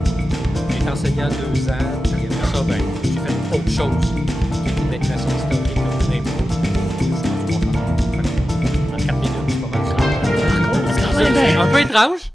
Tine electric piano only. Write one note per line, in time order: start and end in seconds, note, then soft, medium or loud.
0.00 0.25 A#3 medium
0.00 0.25 D4 medium
0.00 0.25 E4 medium
0.00 0.25 A4 medium
0.56 0.92 A#3 medium
0.56 0.93 D4 medium
0.56 0.92 E4 medium
0.56 0.92 C5 medium
1.17 1.53 A#3 medium
1.17 1.53 D4 medium
1.17 1.53 E4 medium
1.17 1.53 A4 medium
1.79 2.23 A#3 medium
1.79 2.23 D4 medium
1.79 2.23 E4 medium
1.79 2.23 A4 medium
2.53 2.91 A#3 medium
2.53 2.90 D4 medium
2.53 2.91 E4 medium
2.53 2.91 A4 medium
3.16 3.52 A#3 medium
3.16 3.52 D4 medium
3.16 3.52 E4 medium
3.16 3.52 A#4 medium
3.76 4.21 A#3 medium
3.76 4.21 D4 medium
3.76 4.21 E4 medium
3.76 4.21 A#4 medium
4.50 4.88 A#3 medium
4.50 4.88 D4 medium
4.50 4.89 E4 medium
4.50 4.89 A4 medium
4.77 5.00 A5 medium
5.01 5.25 G5 medium
5.14 5.50 A#3 medium
5.14 5.50 D4 medium
5.14 5.50 E4 medium
5.14 5.51 A4 medium
5.26 5.49 E5 medium
5.51 5.74 D5 medium
5.76 6.20 A#3 medium
5.76 6.20 D4 medium
5.76 6.20 E4 medium
5.76 6.20 G4 medium
5.76 6.00 D5 medium
6.50 6.87 A#3 medium
6.50 6.87 D4 medium
6.50 6.87 E4 medium
6.50 6.87 A4 medium
7.12 7.47 A#3 medium
7.12 7.48 D4 medium
7.12 7.48 E4 medium
7.12 7.48 A4 medium
7.74 8.18 A#3 medium
7.74 8.18 D4 medium
7.74 8.19 E4 medium
7.74 8.18 A#4 medium
8.48 8.85 A#3 medium
8.48 8.85 D4 medium
8.48 8.85 E4 medium
8.48 8.86 A4 medium
9.11 9.46 A#3 medium
9.11 9.47 D4 medium
9.11 9.47 E4 medium
9.11 9.47 G4 medium
9.73 9.97 A#3 medium
9.73 9.98 D4 medium
9.73 9.98 E4 medium
9.73 9.99 G4 loud
9.98 10.48 A#3 medium
9.98 10.48 D4 medium
9.98 10.48 E4 medium
9.98 10.49 A4 medium
10.86 11.36 A#3 medium
10.86 11.36 D4 medium
10.86 11.36 E4 medium
10.86 11.37 A#4 medium
11.72 11.87 A#3 medium
11.72 11.87 D4 medium
11.72 11.87 E4 medium
11.72 11.87 A4 medium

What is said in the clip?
J'ai été enseignant deux ans, puis après ça, ben, j'ai fait autre chose, qui a été de l'animation historique, un peu d'impro, puis là, je suis rendu compteur. Fait que, en quatre minutes, c'est pas mal ça. Quand Mon... un bon parcours, quand même... c'est un peu étrange.